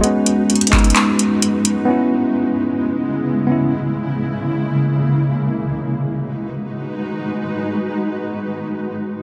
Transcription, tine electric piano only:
0.00 0.70 G#3 loud
0.00 0.03 B3 medium
0.00 0.50 B3 medium
0.00 1.90 F#4 loud
0.06 0.51 C#4 loud
0.70 1.34 G#3 medium
0.70 1.35 B3 medium
0.75 1.36 D#4 medium
1.85 2.49 B3 loud
1.85 2.50 C#4 medium
1.90 2.51 E4 loud
3.47 3.64 B3 medium
3.47 3.65 C#4 medium
3.52 3.66 E4 medium

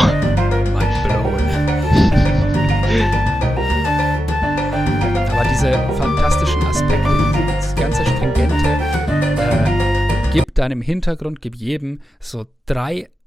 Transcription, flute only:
0.00 0.10 C5 medium
0.09 0.25 D#5 loud
0.23 0.37 D5 medium
0.37 0.51 C5 medium
0.51 0.60 A#4 medium
0.81 1.21 A5 medium
1.24 1.70 G5 medium
1.69 1.82 F#5 medium
1.83 2.10 A5 medium
2.12 2.39 G5 loud
2.55 2.96 A#5 medium
2.99 3.44 A5 medium
3.42 3.58 G5 medium
3.57 3.86 A#5 loud
3.85 4.14 A5 loud
4.29 4.69 A5 medium
4.72 5.18 G5 medium
5.16 5.30 F5 medium
5.31 5.58 A5 loud
5.60 5.87 G5 medium
6.04 6.48 D6 medium
6.47 6.93 C6 medium
6.91 7.07 A#5 medium
7.05 7.33 D6 loud
7.34 7.61 A#5 medium
7.93 8.08 A5 medium
8.06 8.21 A#5 loud
8.22 8.37 D5 medium
8.36 8.50 G5 medium
8.51 8.66 A#5 loud
8.65 8.79 A5 loud
8.80 8.96 G5 medium
8.94 9.08 F#5 medium
9.09 9.24 D#5 medium
9.22 9.37 D5 medium
9.37 9.53 F5 loud
9.52 9.65 G5 medium
9.66 10.34 A#5 loud

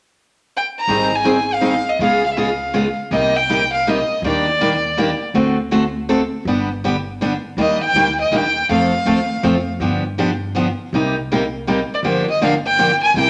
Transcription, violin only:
0.57 0.66 G5 medium
0.80 1.17 A#5 medium
1.15 1.55 G#5 medium
1.53 1.91 F5 medium
1.89 2.02 D#5 medium
2.03 2.23 F5 medium
2.26 2.32 F5 medium
2.33 2.39 E5 soft
2.38 2.98 F5 medium
3.12 3.38 D#5 medium
3.36 3.73 G5 medium
3.74 3.91 F5 medium
3.90 4.25 D#5 medium
4.27 5.19 D5 medium
7.61 7.81 D#5 medium
7.84 8.17 G5 medium
8.22 8.38 D#5 medium
8.36 8.71 G5 medium
8.72 9.64 F5 medium
11.94 12.00 D5 medium
12.09 12.28 C5 medium
12.31 12.42 D#5 medium
12.44 12.54 F5 medium
12.67 13.00 G5 loud
13.03 13.16 G#5 medium
13.19 13.29 G5 loud

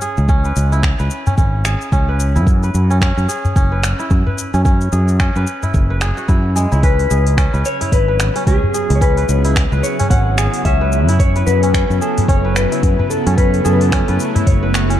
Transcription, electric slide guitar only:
6.84 7.34 B4 loud
7.66 7.91 C#5 loud
7.93 8.43 B4 medium
8.48 8.97 G#4 medium
8.95 9.01 C#5 medium
9.02 9.52 B4 medium
9.83 10.09 C#5 loud
10.10 10.65 F#5 loud
10.65 11.05 E5 loud
11.20 11.45 C#5 loud
11.47 11.97 B4 loud
12.02 12.30 A4 medium
12.29 12.56 C#5 loud
12.56 13.07 B4 medium
13.10 13.38 A4 medium
13.38 13.66 B4 medium
13.65 13.73 A4 medium
13.73 13.81 B4 medium
13.81 14.49 A4 medium
14.47 14.99 C#5 medium

